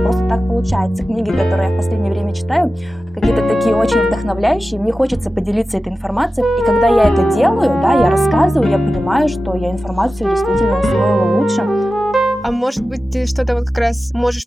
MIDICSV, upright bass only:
0, 0, Header, 1, 3, 480
1, 0, Start_track
1, 0, Tempo, 953895
1, 1623, Time_signature, 4, 2, 24, 8
1, 7251, End_track
2, 0, Start_track
2, 0, Title_t, "Upright bass"
2, 0, Program_c, 0, 32
2, 0, Note_on_c, 0, 36, 72
2, 321, Note_off_c, 0, 36, 0
2, 345, Note_on_c, 0, 42, 52
2, 493, Note_off_c, 0, 42, 0
2, 506, Note_on_c, 0, 39, 58
2, 653, Note_off_c, 0, 39, 0
2, 665, Note_on_c, 0, 41, 69
2, 1604, Note_off_c, 0, 41, 0
2, 1626, Note_on_c, 0, 34, 72
2, 2564, Note_off_c, 0, 34, 0
2, 2575, Note_on_c, 0, 29, 67
2, 3520, Note_off_c, 0, 29, 0
2, 3540, Note_on_c, 0, 39, 72
2, 4002, Note_off_c, 0, 39, 0
2, 4017, Note_on_c, 0, 38, 64
2, 4481, Note_off_c, 0, 38, 0
2, 4496, Note_on_c, 0, 34, 68
2, 5289, Note_off_c, 0, 34, 0
2, 5303, Note_on_c, 0, 34, 59
2, 5451, Note_off_c, 0, 34, 0
2, 5457, Note_on_c, 0, 32, 72
2, 6249, Note_off_c, 0, 32, 0
2, 6423, Note_on_c, 0, 36, 68
2, 7251, Note_off_c, 0, 36, 0
2, 7251, End_track
3, 0, Start_track
3, 0, Title_t, "Muted upright bass strokes"
3, 6272, Note_on_c, 9, 29, 33
3, 6322, Note_off_c, 9, 29, 0
3, 7251, End_track
0, 0, End_of_file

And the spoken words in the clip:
просто так получается. Книги, которые я в последнее время читаю, какие-то такие очень вдохновляющие, мне хочется поделиться этой информацией. И когда я это делаю, делаю, да, я рассказываю, я понимаю, что я информацию действительно усвоила лучше, а может быть, ты что-то вот как раз можешь